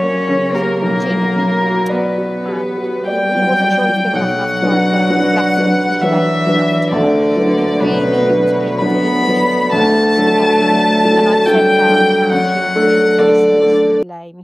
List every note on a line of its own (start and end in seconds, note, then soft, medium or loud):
0.00 0.78 F#2 soft
0.00 0.44 A#3 soft
0.00 0.55 C#4 medium
0.00 0.56 C#5 medium
0.28 0.71 C#3 soft
0.53 0.80 A#3 soft
0.53 0.82 G4 soft
0.53 0.81 A#4 medium
0.81 4.10 B1 medium
0.81 1.92 A#3 medium
0.81 1.91 A#4 medium
1.10 1.52 F#3 soft
1.36 1.78 F#2 soft
1.63 2.06 F#4 soft
1.89 3.06 B3 soft
1.89 3.06 B4 soft
1.89 2.35 D5 soft
2.18 2.66 F#4 soft
2.48 2.78 G4 soft
2.77 3.23 F#4 soft
3.06 4.15 G3 medium
3.06 3.51 D5 soft
3.06 4.17 G5 medium
3.35 3.78 F#3 soft
3.61 4.03 D5 soft
3.88 4.13 F#3 soft
4.13 4.61 B1 medium
4.13 6.00 F#3 medium
4.13 6.03 F#5 medium
4.62 5.06 F#3 soft
4.62 5.06 D4 soft
4.62 5.06 B4 soft
5.10 5.52 F#3 soft
5.10 5.52 D4 soft
5.10 5.52 B4 soft
5.57 5.98 F#3 soft
5.57 5.98 D4 soft
5.57 5.98 B4 soft
6.01 6.92 E3 medium
6.01 6.43 F#3 soft
6.01 6.43 D4 soft
6.01 6.43 B4 soft
6.01 6.90 E5 medium
6.47 6.88 F#3 soft
6.47 6.88 D4 soft
6.47 6.88 B4 soft
6.91 7.35 D2 medium
6.91 7.82 D3 medium
6.91 7.82 D5 medium
7.37 7.78 F#3 soft
7.37 7.78 D4 soft
7.37 7.78 B4 soft
7.81 8.81 B2 medium
7.81 8.26 F#3 soft
7.81 8.26 D4 soft
7.81 8.80 B4 medium
7.81 8.27 B4 soft
8.29 8.76 F#3 soft
8.29 8.76 D4 soft
8.29 8.76 B4 soft
8.79 9.24 F#3 soft
8.79 9.73 B3 medium
8.79 9.24 D4 soft
8.79 9.24 B4 medium
8.79 9.71 B5 medium
9.28 9.69 F#3 soft
9.28 9.70 D4 soft
9.28 9.70 B4 soft
9.72 10.16 D2 medium
9.72 11.44 A3 medium
9.72 11.47 A5 loud
10.17 10.57 F#3 soft
10.17 10.58 D4 soft
10.17 10.58 A4 medium
10.61 11.00 F#3 medium
10.61 11.00 D4 medium
10.61 11.00 A4 medium
11.04 11.43 F#3 soft
11.04 11.43 D4 soft
11.04 11.43 A4 medium
11.46 11.85 F#3 medium
11.46 12.34 G3 medium
11.46 11.85 D4 medium
11.46 11.85 A4 medium
11.46 12.31 G5 loud
11.89 12.28 F#3 soft
11.89 12.29 D4 soft
11.89 12.29 A4 medium
12.31 12.74 F#2 medium
12.31 13.20 F#3 medium
12.31 13.20 F#5 medium
12.75 13.15 A3 medium
12.75 13.15 D4 soft
12.75 13.15 A4 medium
13.18 14.03 D3 medium
13.18 13.58 A3 medium
13.18 13.58 D4 medium
13.18 13.59 A4 medium
13.18 14.03 D5 medium
13.61 14.01 A3 medium
13.61 14.01 D4 medium
13.61 14.02 A4 medium